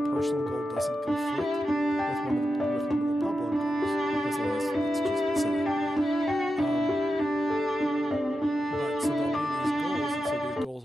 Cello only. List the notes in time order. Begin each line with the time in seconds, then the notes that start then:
1.07 D4
1.38 E4
1.68 D4
2.29 B3
3.52 D4
4.74 E4
5.66 D4
5.97 E4
6.28 F#4
6.58 E4
7.20 D4
8.11 C4
8.41 D4
9.03 E4
9.34 D4
10.56 C4